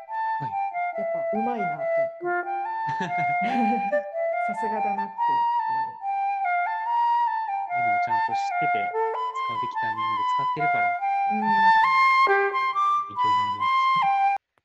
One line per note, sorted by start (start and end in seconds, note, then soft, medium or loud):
0.09 0.50 A5 medium
0.51 0.71 G5 medium
0.73 0.93 F5 medium
0.94 1.36 E5 medium
1.35 1.56 G5 medium
1.57 1.77 F5 medium
1.78 2.02 E5 medium
2.22 2.43 F4 medium
2.45 2.67 G5 medium
2.65 3.07 A5 medium
3.08 3.51 F5 medium
3.50 3.91 G5 medium
3.92 3.98 D5 medium
4.13 4.34 E5 medium
4.33 4.55 F5 medium
4.55 4.78 A5 medium
4.76 4.96 G5 medium
4.97 5.03 A5 medium
5.18 5.61 A#5 medium
5.59 5.82 A5 medium
6.01 6.46 G5 medium
6.44 6.68 F5 medium
6.66 6.87 A5 medium
6.86 7.29 A#5 medium
7.27 7.50 A5 medium
7.48 7.68 G5 medium
7.68 8.08 F5 medium
8.09 8.29 A5 medium
8.30 8.52 G5 medium
8.51 8.92 F5 medium
8.92 9.16 A4 medium
9.14 9.33 B5 medium
9.33 9.57 C6 medium
9.55 9.74 B5 medium
9.74 9.94 A5 medium
9.96 10.18 C6 medium
10.17 10.58 B5 medium
10.58 10.99 F5 medium
11.00 11.43 G5 medium
11.42 11.85 A5 loud
11.84 12.28 C6 loud
12.28 12.51 G4 medium
12.53 12.74 C6 medium
12.74 12.98 D6 loud
13.17 13.59 B5 loud
13.60 14.04 C6 medium
14.02 14.37 G5 loud